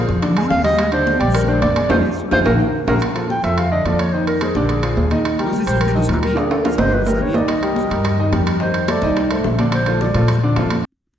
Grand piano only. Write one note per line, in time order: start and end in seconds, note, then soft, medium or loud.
0.00 0.17 F3 medium
0.00 0.18 F4 medium
0.00 0.18 F5 medium
0.22 0.34 D3 medium
0.22 0.34 D4 medium
0.22 0.34 D5 medium
0.36 0.59 G#3 medium
0.36 0.60 G#4 medium
0.36 0.60 G#5 medium
0.64 0.87 G3 medium
0.64 0.87 G4 medium
0.64 0.88 G5 medium
0.92 1.15 D3 medium
0.92 1.15 D4 medium
0.92 1.15 D5 medium
1.19 1.43 G3 medium
1.19 1.43 G4 medium
1.19 1.43 G5 medium
1.48 1.71 D3 medium
1.48 1.71 D4 medium
1.48 1.71 D5 medium
1.76 1.88 G#3 medium
1.76 1.88 G#4 medium
1.76 1.88 G#5 medium
1.89 1.98 D#4 medium
1.89 1.98 F4 medium
1.89 1.98 G#4 medium
2.31 2.41 D#4 medium
2.31 2.41 F4 medium
2.31 2.41 G#4 medium
2.45 2.55 F#4 medium
2.45 2.55 G#4 loud
2.45 2.55 A#4 medium
2.88 2.97 F#4 medium
2.88 2.97 G#4 medium
2.88 2.97 A#4 medium
3.15 3.38 F3 medium
3.15 3.39 F4 medium
3.15 3.39 A4 medium
3.43 3.66 F3 medium
3.43 3.67 F4 medium
3.43 3.67 A4 medium
3.71 3.83 D3 medium
3.71 3.83 D4 medium
3.71 3.83 D5 medium
3.86 4.09 F3 medium
3.86 4.09 F4 medium
3.86 4.09 A4 medium
4.14 4.37 D#3 medium
4.14 4.37 D#4 medium
4.14 4.37 D#5 medium
4.42 4.53 G#3 medium
4.42 4.53 G#4 medium
4.42 4.54 C5 medium
4.56 4.79 D3 medium
4.56 4.79 D4 medium
4.56 4.79 D5 medium
4.83 5.06 F3 medium
4.83 5.07 F4 medium
4.83 5.07 G#4 medium
5.11 5.34 D#3 medium
5.11 5.34 D#4 medium
5.11 5.35 D#5 medium
5.39 5.62 G3 medium
5.39 5.62 G4 medium
5.39 5.62 A#4 medium
5.67 5.90 G3 medium
5.67 5.90 G4 medium
5.67 5.90 A#4 medium
5.95 6.07 D#3 medium
5.95 6.07 D#4 medium
5.95 6.07 D#5 medium
6.08 6.32 G3 medium
6.08 6.32 G4 medium
6.08 6.32 A#4 medium
6.35 6.59 D3 medium
6.35 6.59 D4 medium
6.35 6.59 D5 medium
6.64 6.76 F3 medium
6.64 6.76 F4 medium
6.64 6.76 G#4 medium
6.77 7.01 D#3 medium
6.77 7.02 D#4 medium
6.77 7.02 D#5 medium
7.07 7.30 G3 medium
7.07 7.30 G4 medium
7.07 7.30 B4 medium
7.34 7.58 D#3 medium
7.34 7.58 D#4 medium
7.34 7.58 D#5 medium
7.63 7.86 G3 medium
7.63 7.86 G4 medium
7.63 7.86 A#4 medium
7.91 8.14 G3 medium
7.91 8.14 G4 medium
7.91 8.15 A#4 medium
8.20 8.31 D#3 medium
8.20 8.31 D#4 medium
8.20 8.31 D#5 medium
8.33 8.56 G3 medium
8.33 8.56 G4 medium
8.33 8.56 A#4 medium
8.61 8.84 D#3 medium
8.61 8.84 D#4 medium
8.61 8.84 D#5 medium
8.89 9.00 A3 medium
8.89 9.01 A4 medium
8.89 9.01 C5 medium
9.03 9.26 D#3 medium
9.03 9.26 D#4 medium
9.03 9.26 D#5 medium
9.31 9.54 A3 medium
9.31 9.54 A4 medium
9.31 9.54 C5 medium
9.59 9.82 D3 medium
9.59 9.82 D4 medium
9.59 9.82 D5 medium
9.87 10.10 F3 medium
9.87 10.10 F4 medium
9.87 10.10 A4 medium
10.15 10.38 F3 medium
10.15 10.38 F4 medium
10.15 10.38 A4 medium
10.43 10.55 D3 medium
10.43 10.55 D4 medium
10.43 10.55 D5 medium
10.59 10.81 F3 medium
10.59 10.81 F4 medium
10.59 10.81 A4 medium